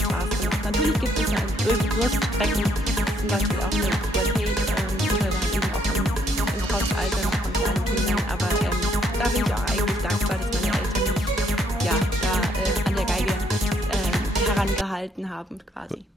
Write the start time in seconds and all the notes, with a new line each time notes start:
Already playing: G#3 G#4
0.05 closed hi-hat
0.10 G#3 B3 C#4 G#4, kick, cross-stick, shaker
0.20 G#1, closed hi-hat, shaker
0.31 G#1 A#3, cross-stick, open hi-hat
0.42 G#1 G#3, closed hi-hat, shaker
0.52 G#3, kick, clap, closed hi-hat, shaker
0.63 G#1, cross-stick, closed hi-hat, shaker
0.74 G#1 G#3 A#4, open hi-hat
0.84 G#1 G#3, cross-stick, closed hi-hat, shaker
0.95 A#3, kick, closed hi-hat, shaker
1.06 G#1 B4, closed hi-hat, shaker
1.16 G#1 D#4, cross-stick, open hi-hat
1.27 G#1 G#3, closed hi-hat, shaker
1.38 G#3, kick, cross-stick, clap, closed hi-hat, shaker
1.48 G#1, closed hi-hat, shaker
1.59 G#2 A#3, open hi-hat
1.69 G#1 G#3 G#4, cross-stick, closed hi-hat, shaker
1.75 closed hi-hat
1.80 G#3, kick, closed hi-hat, shaker
1.91 G#1 G#4, cross-stick, open hi-hat, shaker
2.01 G#1 G#3, open hi-hat
2.12 G#1 G#3, closed hi-hat, shaker
2.22 A#3, kick, cross-stick, clap, closed hi-hat, shaker
2.32 G#1 A#4, closed hi-hat, shaker
2.44 G#1 D#4, cross-stick, open hi-hat
2.55 G#1 G#3, closed hi-hat, shaker
2.65 G#3, kick, closed hi-hat, shaker
2.76 G#1, cross-stick, closed hi-hat, shaker
2.87 G#1 A#3, open hi-hat
2.97 G#1 G#3, cross-stick, closed hi-hat, shaker
3.08 G#3 G#4, kick, clap, closed hi-hat, shaker
3.18 G#1, closed hi-hat, shaker
3.29 G#2 G#3, cross-stick, open hi-hat
3.39 G#1 G#3, closed hi-hat, shaker
3.45 closed hi-hat
3.50 A#3 B3 G#4, kick, cross-stick, closed hi-hat, shaker
3.61 G#1, closed hi-hat, shaker
3.72 G#1 D#4, open hi-hat
3.82 G#1 F#3 G#3, cross-stick, closed hi-hat, shaker
3.93 G#3, kick, clap, closed hi-hat, shaker
4.03 G#1, cross-stick, closed hi-hat, shaker
4.14 G#1 A#3 A#4, open hi-hat
4.25 G#1 G#3, closed hi-hat, shaker
4.35 G#3, kick, cross-stick, closed hi-hat, shaker
4.46 G#1 B4, closed hi-hat, shaker
4.57 G#1 F#3 G#3, cross-stick, open hi-hat
4.67 G#1 F#3 G#3, closed hi-hat, shaker
4.78 A#3, kick, clap, closed hi-hat, shaker
4.89 G#1, cross-stick, closed hi-hat, shaker
4.99 G#2 D#4, open hi-hat
5.09 G#1 G#3 G#4, cross-stick, closed hi-hat, shaker
5.15 closed hi-hat
5.21 G#3, kick, closed hi-hat, shaker
5.31 G#1 G#4, open hi-hat, shaker
5.42 G#1 A#3, cross-stick, open hi-hat
5.53 G#1 G#3, closed hi-hat, shaker
5.63 G#3, kick, cross-stick, clap, closed hi-hat, shaker
5.74 G#1 A#4, closed hi-hat, shaker
5.84 G#1 G#3, open hi-hat
5.95 G#1 G#3, cross-stick, closed hi-hat, shaker
6.06 A#3, kick, closed hi-hat, reverse cymbal, shaker
6.16 G#1, cross-stick, closed hi-hat, shaker
6.27 G#1, open hi-hat
6.38 G#1 G#3, closed hi-hat, shaker
6.48 D#4 D#5, kick, cross-stick, clap, closed hi-hat, shaker
6.59 A#1 F#3, closed hi-hat, shaker
6.70 G#1 A#3, cross-stick, open hi-hat
6.79 A#1 A#3, closed hi-hat, shaker
6.86 closed hi-hat
6.91 G#3 B3 G#4, kick, cross-stick, closed hi-hat, crash, shaker
7.01 G#1, closed hi-hat, shaker
7.12 G#1 A#3, cross-stick, open hi-hat
7.23 G#1 G#3, closed hi-hat, shaker
7.33 G#3, kick, clap, closed hi-hat, shaker
7.44 G#1, cross-stick, closed hi-hat, shaker
7.55 G#1 G#3 A#4, open hi-hat
7.65 G#1 G#3, cross-stick, closed hi-hat, shaker
7.76 A#3, kick, closed hi-hat, shaker
7.87 G#1 B4, closed hi-hat, shaker
7.97 G#1 B3, cross-stick, open hi-hat
8.07 G#1 G#3, closed hi-hat, shaker
8.18 kick, cross-stick, clap, closed hi-hat, shaker
8.29 G#1, closed hi-hat, shaker
8.40 G#2 A#3, open hi-hat
8.50 G#1 G#3 G#4, cross-stick, closed hi-hat, shaker
8.56 closed hi-hat
8.61 G#3, kick, closed hi-hat, shaker
8.72 G#1 G#4, cross-stick, open hi-hat, shaker
8.82 G#1 G#3, open hi-hat
8.93 G#1 G#3, closed hi-hat, shaker
9.03 A#3, kick, cross-stick, clap, closed hi-hat, shaker
9.14 G#1 A#4, closed hi-hat, shaker
9.25 G#1 B3, cross-stick, open hi-hat
9.36 G#1 G#3, closed hi-hat, shaker
9.46 G#3, kick, closed hi-hat, shaker
9.57 G#1, cross-stick, closed hi-hat, shaker
9.67 G#1 A#3, open hi-hat
9.78 G#1 G#3, cross-stick, closed hi-hat, shaker
9.89 G#3 G#4, kick, clap, closed hi-hat, shaker
9.99 G#1, closed hi-hat, shaker
10.10 G#2 G#3, cross-stick, open hi-hat
10.20 G#1 G#3, closed hi-hat, shaker
10.26 closed hi-hat
10.31 A#3 B3 A#4, kick, cross-stick, shaker
10.41 G#1, closed hi-hat, shaker
10.53 G#1 B3, open hi-hat
10.63 G#1 F#3 G#3, cross-stick, closed hi-hat, shaker
10.74 G#3, kick, clap, closed hi-hat, shaker
10.84 G#1, cross-stick, closed hi-hat, shaker
10.95 G#1 A#3 B4, open hi-hat
11.06 G#1 G#3, closed hi-hat, shaker
11.16 G#3, kick, cross-stick, closed hi-hat, shaker
11.27 G#1 C#5, closed hi-hat, shaker
11.38 G#1 F#3 G#3, cross-stick, open hi-hat
11.48 G#1 F#3 G#3, closed hi-hat, shaker
11.59 A#3, kick, clap, closed hi-hat, shaker
11.70 G#1, cross-stick, closed hi-hat, shaker
11.80 G#2 B3, open hi-hat
11.91 G#1 G#3 A#4, cross-stick, closed hi-hat, shaker
11.96 closed hi-hat
12.01 G#3, kick, closed hi-hat, shaker
12.12 G#1 A#4, open hi-hat, shaker
12.23 G#1 A#3, cross-stick, open hi-hat
12.33 G#1 G#3, closed hi-hat, shaker
12.44 G#3, kick, cross-stick, clap, closed hi-hat, shaker
12.55 G#1 B4, closed hi-hat, shaker
12.65 G#1 G#3, open hi-hat
12.76 G#1 G#3, cross-stick, closed hi-hat, shaker
12.86 A#3, kick, closed hi-hat, shaker
12.97 G#1, cross-stick, closed hi-hat, shaker
13.08 G#1 G#3, open hi-hat
13.18 F#1 B3, closed hi-hat, shaker
13.29 G#3 F#4, kick, cross-stick, clap, closed hi-hat, shaker
13.40 G#1 G#3, closed hi-hat, shaker
13.50 G#2 G#3, cross-stick, open hi-hat
13.61 G#1 G#3, closed hi-hat, shaker
13.66 closed hi-hat
13.72 G#3 B3 G#4, kick, cross-stick, closed hi-hat, shaker
13.82 G#1, closed hi-hat, shaker
13.93 G#1 A#3, cross-stick, open hi-hat, ride
14.04 G#1 G#3, closed hi-hat, shaker
14.14 G#3, kick, clap, closed hi-hat, shaker
14.25 G#1, cross-stick, closed hi-hat, shaker
14.35 G#1 G#3 A#4, open hi-hat, ride
14.46 G#1 G#3, cross-stick, closed hi-hat, shaker
14.57 A#3, kick, closed hi-hat, shaker
14.67 G#1 B4, closed hi-hat, shaker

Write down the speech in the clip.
Spaß gemacht. Natürlich gibt es durch Durststrecken, zum Beispiel auch in der Pubertät ähm, oder dann eben auch im, im Trotzalter noch von kleinen Kindern, aber ähm, da bin ich auch eigentlich dankbar, dass meine Eltern mich ja da äh, an der Geige ähm, herangehalten haben quasi.